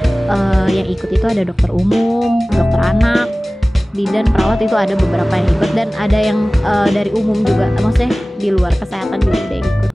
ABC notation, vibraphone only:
X:1
M:4/4
L:1/16
Q:"Swing 16ths" 1/4=97
K:Am
V:1 name="Vibraphone"
d3 _B3 A2 z4 g2 f2 | e3 d3 ^B2 z4 e2 d2- | d6 c2 B8- | B12 z4 |]